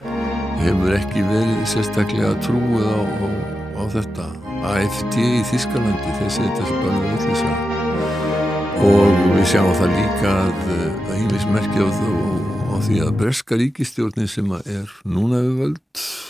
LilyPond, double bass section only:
\new Staff \with { instrumentName = "Double bass section" } { \clef bass \time 4/4 \key aes \major \tempo 4 = 110 des,2 aes,,2 | ees,2.~ ees,8 r8 | c,2 des,2 | ees,1 |
f,2 des,4 ees,4 | aes,,2.~ aes,,8 r8 | }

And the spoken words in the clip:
hefur ekki verið sérstaklega trúið á, á, á þetta. AFD í Þískalandi segja þetta sé bara villisra og við sjáum það líka að, að ímis merki á, á, því að breska ríkistjórnin sem er núna við völd